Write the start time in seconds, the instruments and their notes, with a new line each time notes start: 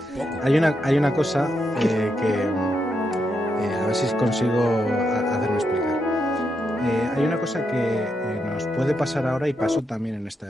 0.09 french horn C#4
0.18 bassoon E2, french horn B3, clarinet E4, oboe B4, flute G#5
0.38 oboe G#4, clarinet G#4, flute E5
0.49 french horn A3
0.58 french horn G#3, clarinet E4, oboe B4, flute G#5
0.78 french horn E3, clarinet G#4, oboe G#4, flute E5
0.97 french horn F#3, clarinet E4, oboe B4, flute G#5
1.17 clarinet G#4, oboe G#4, flute E5
1.36 bassoon G#2, french horn E3, clarinet E4, oboe B4, flute G#5
1.56 clarinet G#4, oboe G#4, flute E5
1.75 french horn G#3, clarinet E4, oboe B4, flute G#5
1.95 french horn A3, clarinet G#4, oboe G#4, flute E5
2.15 french horn B3, clarinet E4, oboe B4, flute G#5
2.35 oboe G#4, clarinet G#4, flute E5
2.45 french horn D#4
2.53 bassoon F#2, french horn C#4, clarinet F#4, oboe C#5, flute A5
2.73 oboe A4, clarinet A4, flute F#5
2.84 french horn B3
2.92 french horn A3, clarinet F#4, oboe C#5, flute A5
3.11 french horn F#3, oboe A4, clarinet A4, flute F#5
3.30 french horn G#3, clarinet F#4, oboe C#5, flute A5
3.48 oboe A4, clarinet A4, flute F#5
3.68 bassoon A2, french horn F#3, clarinet F#4, oboe C#5, flute A5
3.88 oboe A4, clarinet A4, flute F#5
4.07 french horn A3, clarinet F#4, oboe C#5, flute A5
4.27 oboe A4, clarinet A4, flute F#5
4.46 clarinet F#4, oboe C#5, flute A5
4.65 clarinet A4, oboe A4, flute F#5
4.85 bassoon D#2, french horn B3, oboe B4, clarinet B4, flute F#5
5.05 clarinet A4
5.23 clarinet G#4, oboe B4, flute G#5
5.43 clarinet F#4, french horn G#4
5.62 french horn F#4, oboe A4, clarinet B4, flute F#5
5.82 french horn D#4
6.00 bassoon E2, french horn E4, oboe G#4, flute G#5
6.21 french horn C#4
6.39 french horn B3, clarinet G#4
6.58 french horn A3
6.77 french horn B3, clarinet G#4, oboe B4, flute G#5
7.08 french horn C#4
7.16 bassoon A2, french horn B3, clarinet A4, oboe C#5, flute E5
7.46 french horn A3
7.55 bassoon B2, french horn G#3, clarinet G#4, oboe B4, flute E5
7.94 bassoon B2, french horn F#3, clarinet A4, oboe B4, flute D#5
8.35 bassoon E2, french horn E3, clarinet G#4, oboe B4, flute E5
9.58 bassoon C#2, french horn E4, clarinet C#5, flute E5, oboe E5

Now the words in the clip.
Poco. Hay una, hay una cosa eh, que eh, a ver si consigo a- hacerme explicar. Eh, hay una cosa que eh, nos puede pasar ahora y pasó también en esta